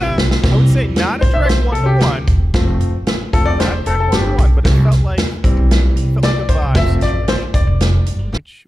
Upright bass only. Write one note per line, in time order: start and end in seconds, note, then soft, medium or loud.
0.00 0.13 A1 loud
0.18 0.28 B1 medium
0.43 0.65 C2 loud
0.69 1.02 E2 medium
1.22 1.33 A1 loud
1.35 1.68 B1 medium
1.75 1.97 C2 medium
2.01 2.23 D2 loud
2.28 2.50 E1 medium
2.54 2.76 F1 loud
2.80 3.24 A1 medium
3.33 3.77 E1 medium
3.86 4.08 F1 medium
4.12 4.34 G1 medium
4.39 4.60 B1 medium
4.65 4.87 C2 loud
4.91 5.24 E2 medium
5.44 5.55 A1 medium
5.57 5.89 B1 medium
5.96 6.29 C2 medium
6.49 6.60 D2 medium
6.62 6.73 C2 medium
6.75 7.02 F1 medium
7.02 7.34 A1 medium
7.54 7.65 E1 medium
7.67 8.00 F1 medium
8.06 8.28 G1 medium
8.32 8.38 A1 medium